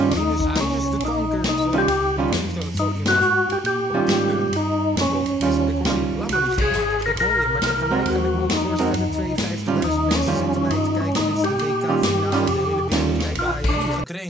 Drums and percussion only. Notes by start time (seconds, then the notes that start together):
0.11 snare, ride
0.40 kick
0.55 snare, hi-hat pedal, ride
1.00 ride
1.44 snare, hi-hat pedal, ride
1.73 ride
1.88 ride
2.32 snare, hi-hat pedal, ride
2.61 ride
2.77 ride
3.06 snare, ride
3.21 hi-hat pedal
3.50 ride
3.65 ride
4.09 snare, hi-hat pedal, ride
4.53 ride
4.97 snare, hi-hat pedal, ride
5.26 ride
5.41 ride
5.85 snare, hi-hat pedal, ride
6.29 ride
6.58 kick, crash
6.73 hi-hat pedal
7.02 ride
7.17 ride
7.62 snare, hi-hat pedal, ride
8.06 ride
8.50 snare, hi-hat pedal, ride
8.78 ride
8.94 ride
9.38 snare, hi-hat pedal, ride
9.82 ride
10.11 snare, ride
10.26 hi-hat pedal
10.70 ride
11.15 snare, hi-hat pedal, ride
11.44 ride
11.59 ride
12.03 snare, hi-hat pedal, ride
12.32 snare, ride
12.47 ride
12.91 snare, hi-hat pedal, ride
13.20 snare, ride
13.35 ride
13.64 kick, crash
13.80 hi-hat pedal